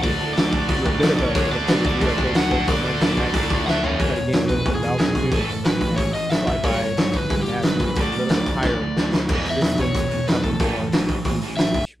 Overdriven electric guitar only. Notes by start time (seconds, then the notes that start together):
0.03 D5
0.34 D5
0.53 D5
1.01 D5
1.17 C#5
1.52 D5
1.87 D5
2.37 F#5
2.69 D5
3.04 D5
3.37 D5
3.67 E5 F#5
3.84 C#5
4.48 B4
4.74 G#4
4.99 G#4
5.32 A4
5.65 B4
5.96 C#5
6.14 D#5
6.30 E5
6.65 C#5
6.99 C#5
7.17 B4
7.42 G4
7.68 B4
8.01 D5
8.35 D5
8.67 D5
9.50 E5
9.81 C#5
10.28 B4
10.43 A4
11.57 E5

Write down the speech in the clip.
week we'll do a bit of, a, of an overview. I told the folks on Wednesday night we're going to try to gain a little bit of altitude and fly by uh, Matthew at a little bit higher uh, distance and cover more each each